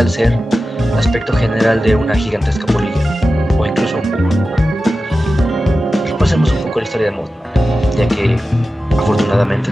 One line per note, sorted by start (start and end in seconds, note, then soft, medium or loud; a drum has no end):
0.00 1.02 C#3 medium
0.00 1.02 G#3 medium
0.00 1.02 C4 medium
0.24 0.35 A#2 loud
0.24 muted clean electric guitar stroke medium
0.24 kick medium
0.24 closed hi-hat medium
0.39 0.47 G#3 medium
0.51 0.61 A#3 medium
0.51 snare loud
0.51 clap loud
0.51 closed hi-hat medium
0.79 0.90 A#1 loud
0.79 0.94 G#4 medium
0.79 muted clean electric guitar stroke soft
0.79 open hi-hat medium
0.93 1.03 A1 medium
0.93 1.01 G#3 medium
0.93 1.07 A#4 medium
1.06 1.15 A#3 loud
1.06 1.34 F5 loud
1.06 kick loud
1.06 closed hi-hat medium
1.21 muted clean electric guitar stroke soft
1.32 1.44 A#1 medium
1.32 2.10 C#3 medium
1.32 2.10 G#3 soft
1.32 1.42 G#3 medium
1.32 2.10 C4 medium
1.32 1.47 D#5 medium
1.32 kick loud
1.32 closed hi-hat medium
1.47 1.53 G#4 medium
1.60 2.10 A#4 medium
1.60 muted clean electric guitar stroke soft
1.60 snare loud
1.60 clap medium
1.60 closed hi-hat medium
1.74 muted fingered electric bass stroke medium
1.87 1.98 C#2 loud
1.87 1.96 A#3 medium
1.87 kick medium
1.87 closed hi-hat medium
2.01 2.09 C#4 medium
2.14 2.23 A#3 medium
2.14 kick medium
2.14 closed hi-hat loud
2.29 muted fingered electric bass stroke soft
2.41 2.52 C#2 medium
2.41 muted clean electric guitar stroke soft
2.41 closed hi-hat medium
2.55 2.63 G#3 loud
2.68 2.79 A#1 medium
2.68 2.87 G#4 medium
2.68 snare loud
2.68 clap loud
2.68 closed hi-hat medium
2.83 2.91 G#3 medium
2.83 3.03 C#5 medium
2.95 3.06 D2 loud
2.95 muted clean electric guitar stroke soft
2.95 open hi-hat medium
3.05 3.23 F5 loud
3.09 3.17 F3 medium
3.22 3.43 D#2 loud
3.22 3.99 C#3 medium
3.22 4.00 F3 medium
3.22 4.00 G3 medium
3.22 3.31 A#3 medium
3.22 4.00 C4 medium
3.22 3.48 C#5 medium
3.22 kick loud
3.22 closed hi-hat medium
3.37 muted clean electric guitar stroke soft
3.50 3.61 D#2 medium
3.50 3.59 G3 medium
3.50 kick loud
3.50 closed hi-hat medium
3.76 3.96 D#5 loud
3.76 muted clean electric guitar stroke soft
3.76 snare medium
3.76 clap medium
3.76 closed hi-hat medium
3.95 4.14 C#5 loud
4.04 4.13 A#3 medium
4.04 muted fingered electric bass stroke soft
4.04 closed hi-hat medium
4.13 4.59 A#4 loud
4.18 4.28 F2 medium
4.18 4.26 C#4 medium
4.30 4.42 G2 loud
4.30 4.55 C#3 soft
4.30 4.55 F3 medium
4.30 4.55 G3 soft
4.30 4.39 A#3 medium
4.30 4.55 C4 medium
4.30 closed hi-hat loud
4.57 4.69 D#3 loud
4.57 5.14 C#5 loud
4.57 muted clean electric guitar stroke soft
4.57 kick loud
4.57 closed hi-hat medium
4.72 4.80 G3 medium
4.84 4.94 A#3 medium
4.84 snare loud
4.84 clap medium
4.84 closed hi-hat loud
5.11 5.23 D#2 medium
5.11 5.41 G4 medium
5.11 muted clean electric guitar stroke soft
5.11 open hi-hat medium
5.26 5.36 D2 loud
5.26 5.34 G3 medium
5.37 6.16 C#3 medium
5.37 6.16 F3 medium
5.37 6.16 G3 medium
5.37 5.48 A#3 loud
5.37 6.16 C4 medium
5.37 5.58 A#4 loud
5.37 kick loud
5.37 closed hi-hat loud
5.54 muted clean electric guitar stroke soft
5.58 5.76 C#5 loud
5.66 5.77 D#2 medium
5.66 5.75 G3 medium
5.66 kick loud
5.66 closed hi-hat medium
5.77 6.26 F4 medium
5.93 muted clean electric guitar stroke soft
5.93 snare medium
5.93 clap medium
5.93 closed hi-hat medium
6.08 muted fingered electric bass stroke medium
6.20 6.32 F2 medium
6.20 6.29 G3 medium
6.20 kick medium
6.20 closed hi-hat medium
6.30 6.49 G4 medium
6.35 6.43 A#3 medium
6.47 6.72 C#3 medium
6.47 6.72 F3 soft
6.47 6.72 G3 soft
6.47 6.72 C4 medium
6.47 6.57 A#4 medium
6.47 kick loud
6.47 crash medium
6.67 6.75 C#5 loud
6.84 7.09 C#5 medium
7.55 7.77 A#1 medium
7.55 8.07 C#3 medium
7.55 8.08 F3 medium
7.55 8.08 G#3 medium
7.55 8.08 C4 loud
7.55 kick loud
7.55 crash medium
7.83 kick loud
7.83 closed hi-hat medium
7.97 8.07 A#1 medium
7.97 closed hi-hat soft
8.10 muted fingered electric bass stroke medium
8.10 snare medium
8.10 clap medium
8.10 closed hi-hat loud
8.24 8.34 A#2 medium
8.37 open hi-hat medium
8.52 8.62 A#2 medium
8.64 closed hi-hat loud
8.90 9.31 C#3 medium
8.90 9.31 F3 medium
8.90 9.31 G#3 medium
8.90 9.32 C4 loud
8.90 muted fingered electric bass stroke soft
8.90 kick medium
8.90 open hi-hat medium
9.06 9.16 G#2 medium
9.18 snare loud
9.18 clap loud
9.18 closed hi-hat loud
9.33 9.43 A#2 loud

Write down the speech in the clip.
al ser aspecto general de una gigantesca polilla, o incluso un búho. Repasemos un poco la historia de Mothman, ya que Afortunadamente